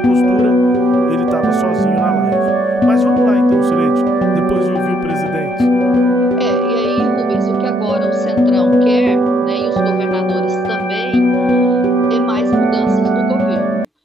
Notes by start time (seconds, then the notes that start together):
Already playing: G5
0.04 B3
0.24 C#5
0.39 B3 B4
0.74 G4
0.94 C#5
1.28 D5
1.43 A3 F#5
1.79 G3
1.98 F#5
2.32 C#5
2.48 D5
2.82 B3
3.02 C#5
3.16 B3 B4
3.52 G4
3.72 C#5
4.07 D5
4.21 F#3 G5
4.56 F#4
4.75 G5
5.10 G5
5.26 G5
5.60 B3
5.81 C#5
5.94 B3 B4
6.31 G4
6.50 C#5
6.85 D5
6.98 A3 F#5
7.35 G3
7.54 F#5
7.89 C#5
8.04 D5
8.37 B3
8.57 C#5
8.72 B3 B4
9.07 G4
9.26 C#5
9.61 D5
9.76 F#3 G5
10.11 F#4
10.30 G5
10.65 G5
10.80 G5
11.14 B3
11.34 C#5
11.49 B3 B4
11.84 G4
12.04 C#5
12.37 D5
12.53 A3 F#5
12.87 G3
13.05 F#5
13.40 C#5
13.56 D5